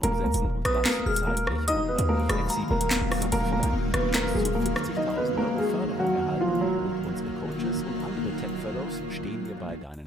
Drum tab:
HH |x--x--x-x--x-x--|x--x--x-x--xx-ox|x--x--x-x--x-x--|----------------|
CP |--------x-------|------------x---|--------x-------|----------------|
SD |------r-o-----r-|------r-----o-r-|------r-o-----r-|----------------|

HH |----------------|----------------|
CP |----------------|----------------|
SD |----------------|----------------|